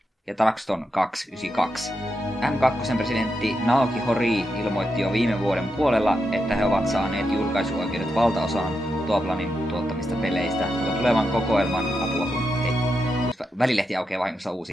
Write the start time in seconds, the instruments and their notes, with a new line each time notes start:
1.33 double bass section G#1, cello section G#2, violin section G#3 D#5, viola section B3 D#4
1.51 violin section B3
1.72 violin section D#4 F#5
1.92 violin section G#4
2.10 violin section D#4 G#5
2.30 violin section B3
2.49 violin section G#3
2.67 violin section B3
2.84 violin section D#4 B5
3.05 violin section G#4
3.22 violin section D#4
3.41 violin section B3
3.60 double bass section B1, cello section B2, violin section B3 G#5
3.78 violin section D#4
3.97 violin section F#4
4.16 violin section D#4
4.34 violin section B3 F#5
4.53 violin section D#4
4.71 violin section F#4 E5
4.90 violin section D#4
5.09 violin section B3 D#5
5.26 violin section D#4
5.46 violin section F#4 F#5
5.63 violin section D#4
5.80 double bass section C#2, cello section C#3, violin section A#3 C#5 E5, viola section A#3 E4
6.00 violin section C#4
6.19 violin section E4
6.37 violin section A#4
6.54 violin section E4
6.72 violin section C#4
6.88 violin section A#3 F#5
7.06 violin section C#4
7.23 violin section E4 G#5
7.40 violin section A#4
7.59 violin section E4 A#5
7.76 violin section C#4
7.93 double bass section D#2, cello section D#3, violin section G3 A#4
8.12 violin section A#3
8.31 violin section D#4
8.48 violin section G4
8.66 violin section D#4, viola section D#4
8.83 violin section A#3
8.99 violin section G3
9.19 violin section A#3
9.37 violin section D#4
9.56 violin section G4
9.74 violin section D#4
9.93 violin section A#3
10.08 double bass section C#2, cello section C#3, viola section A#3 E4, violin section A#3 C#5 F#5
10.26 violin section C#4
10.44 violin section E4
10.62 violin section F#4
10.80 violin section E4
10.99 violin section C#4
11.20 violin section A#3
11.39 violin section C#4
11.59 violin section E4 D#6
11.78 violin section F#4
11.97 violin section E4
12.14 violin section C#4
12.32 double bass section B1, cello section B2, viola section B3 D#4, violin section B3 D#5 C#6
12.50 violin section D#4
12.67 violin section F#4
12.86 violin section D#4
13.05 violin section B3 B5
13.24 violin section D#4